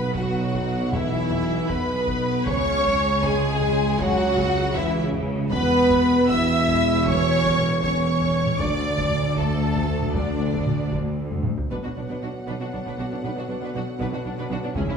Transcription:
Already playing: B1 B2 B3 B4 B5, impact
0.15 F#3 F#4 F#5, taiko
0.54 taiko
0.91 E3 E4 E5, taiko
1.31 taiko
1.69 B3 B4 B5, taiko
2.08 taiko
2.46 C#2 C#3 C#4 C#5 C#6, taiko
2.85 taiko
3.23 G#3 G#4 G#5, taiko
3.61 taiko
3.99 F#3 F#4 F#5, taiko
4.37 taiko
4.75 E3 E4 E5, taiko
5.13 taiko
5.51 E1 E2 B3 B4 B5, taiko
5.90 taiko
6.29 E4 E5 E6, taiko
6.68 taiko
7.05 C#4 C#5 C#6, taiko
7.44 taiko
7.57 taiko mid
7.82 C#4 C#5 C#6, taiko
8.21 taiko
8.46 taiko mid
8.59 D2 D4 D5 D6, taiko
8.98 taiko
9.10 taiko mid
9.36 A3 A4 A5, taiko
9.75 taiko
10.01 taiko mid
10.14 D3 D4 D5, taiko
10.53 taiko
10.66 taiko mid
10.92 taiko
11.31 taiko low-mid
11.44 taiko mid
11.57 taiko low
11.70 B1 B2 D3 F#3 B3 D4 F#4 B4 F#5, taiko
11.83 B2 D4 F#4
11.96 B1 B2 D4
12.08 B2 D4 B4
12.21 B1 B2 D4 F#4
12.47 B1 B2 D4 B4
12.60 B2 D4 F#4
12.72 B1 B2 D4
12.85 B2 D4 B4, taiko
12.98 B1 B2 D4 F#4
13.11 B2 D4
13.23 B1 B2 D4 B4
13.35 B2 D4 F#4
13.48 B1 B2 D4
13.61 B2 D4 B4
13.74 B1 B2 D4 F#4
13.99 B1 B2 D4 B4
14.11 B2 D4 F#4
14.25 B1 B2 D4
14.38 B2 D4 B4
14.50 B1 B2 D4 F#4
14.63 B2 D4
14.75 C#2 C#3 E3 C#4 E4 G#4 E5, taiko
14.88 C#3 C#4 E4

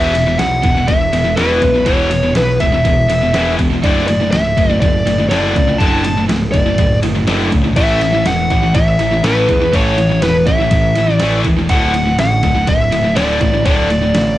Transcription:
Already playing: E1 E2 B2 E3 E5
0.15 E2 B2, ride
0.27 E2 B2
0.39 B1 E2 B2 F#5, snare, ride
0.63 E1 E2 B2, kick, ride
0.77 E2 B2
0.88 E1 E2 B2 E5, kick, ride
1.12 E1 E2 B2, ride
1.25 E2 B2
1.36 E1 E2 B2 E3 B4, snare, ride
1.61 B1 E2 B2, kick, ride
1.74 E2 B2
1.86 E1 E2 B2 E3 C#5, kick, ride
2.11 E2 B2, ride
2.23 E2 B2
2.35 B1 E2 B2 B4, snare, ride
2.60 E1 E2 B2 E5, kick, ride
2.74 E2 B2
2.85 E1 E2 B2, kick, ride
3.09 E1 E2 B2, ride
3.23 E2 B2
3.34 E1 E2 B2 E3, snare, ride
3.59 E1 E2 B2, kick, ride
3.73 E2 B2
3.83 F#1 D2 A2 D3 D5, kick, ride
4.07 D2 A2 D5, ride
4.21 D2 A2
4.31 C#1 D2 A2 E5, snare, ride
4.57 F#1 D2 A2, kick, ride
4.70 D2 A2
4.80 F#1 D2 A2 D5, kick, ride
5.06 F#1 D2 A2, ride
5.20 D2 A2
5.29 F#1 D2 A2 D3 D5, snare, ride
5.55 C#2 D2 A2, kick, ride
5.68 D2 A2
5.78 F#1 D2 A2 D3 A5, kick, ride
6.04 D2 A2, ride
6.18 D2 A2
6.29 C#1 D2 A2, snare, ride
6.52 F#1 D2 A2 D5, kick, ride
6.66 D2 A2
6.78 F#1 D2 A2, kick, ride
7.02 F#1 D2 A2, ride
7.15 D2 A2
7.27 F#1 D2 A2 D3, snare, ride
7.51 C#2 D2 A2, kick, ride
7.64 D2 A2
7.76 A1 A2 E3 A3 E5, kick, crash
8.01 A2 E3, ride
8.14 A2 E3
8.25 E1 A2 E3 F#5, snare, ride
8.50 A1 A2 E3, kick, ride
8.63 A2 E3
8.75 A1 A2 E3 E5, kick, ride
8.98 A1 A2 E3, ride
9.12 A2 E3
9.23 A1 A2 E3 A3 B4, snare, ride
9.49 E2 A2 E3, kick, ride
9.61 A2 E3
9.73 A1 A2 E3 A3 C#5, kick, ride
9.98 A2 E3, ride
10.11 A2 E3
10.22 E1 A2 E3 B4, snare, ride
10.47 A1 A2 E3 E5, kick, ride
10.61 A2 E3
10.71 A1 A2 E3, kick, ride
10.96 A1 A2 E3, ride
11.10 A2 E3 D5
11.20 A1 A2 E3 A3, snare, ride
11.45 E1 A2 E3, kick, ride
11.58 A2 E3
11.69 D1 D2 A2 D3 F#5, kick, ride
11.94 D2 A2, ride
12.06 D2 A2
12.18 A1 D2 A2 F#5, snare, ride
12.43 D1 D2 A2, kick, ride
12.55 D2 A2
12.67 D1 D2 A2 E5, kick, ride
12.92 D1 D2 A2, ride
13.04 D2 A2
13.16 D1 D2 A2 D3 D5, snare, ride
13.41 A1 D2 A2, kick, ride
13.53 D2 A2
13.65 D1 D2 A2 D3 D5, kick, ride
13.90 D2 A2, ride
14.03 D2 A2
14.14 A1 D2 A2, snare, ride

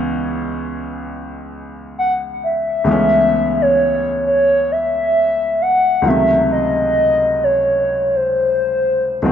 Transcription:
Already playing: C#2 E3 G#3 B3 C#4
1.99 F#5
2.44 E5
2.84 C#2 E3 G#3
2.88 A3 B3 C#4
3.62 C#5
4.26 C#5
4.72 E5
5.62 F#5
6.02 C#2 D#3 F#3
6.07 C3 A3 E5
6.53 D#5
7.44 C#5
8.16 C5
9.22 C#2 D#3 F#3 A3 C4

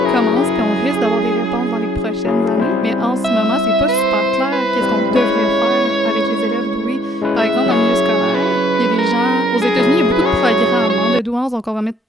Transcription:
Already playing: C#4 E4 G#4
0.00 F#3 C#4
0.05 E4 G#4 A#4
0.36 G#4
2.25 F#3 C#4 E4 G#4
2.56 G3 C4 E4
2.62 C5
3.25 E5
3.89 C5
4.52 B4
4.81 G3 C4 E4 B4
5.11 G#3 C#4 E4
5.16 B4 C#5
7.22 G#3 C#4 E4 B4
7.39 E5
7.66 F#3 C#4
7.70 E4 G#4 C#5
8.35 B4
8.98 A#4
9.62 G#4
9.77 F#3 C#4 E4 G#4
10.12 B4
10.21 F#3 C#4
10.25 E4 G#4 C#5
10.90 C#5

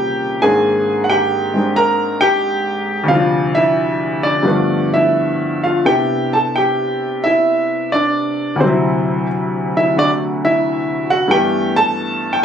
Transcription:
Already playing: D#2 A#2 C3 C#3 G3 A#3 G4 G5
0.42 G#2 D#3 A#3 C4 D4 G#4 G#5
1.04 F#5
1.10 G4 G5
1.54 G#3 C4 D4
1.76 A#4 A#5
2.21 G4 G5
3.04 D2
3.08 C3 F3 F4 F5
3.15 D4
3.55 E4 E5
4.23 D4 D5
4.43 G2 D3 F3 A3
4.47 B3 D4
4.94 E4 E5
5.64 F4 F5
5.85 C3 B3 D4 E4 G4 G5
6.33 A4 A5
6.56 G4 G5
7.24 E4 E5
7.92 D4 D5
8.56 D2
8.60 C3 F#3 C4 C5
8.67 E4
9.77 E4 E5
9.96 D3 A3 D4 F#4 D5
10.45 E4 E5
11.10 F#4 F#5
11.28 G2 E3 A3 G5
11.32 B3 G4
11.76 A4 A5
12.33 G5

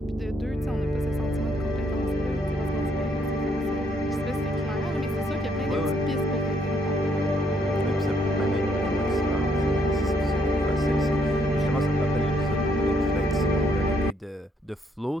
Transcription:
Already playing: G1 D2
0.44 G1 D2 D3 D4 D5
1.46 G4
2.52 A#3

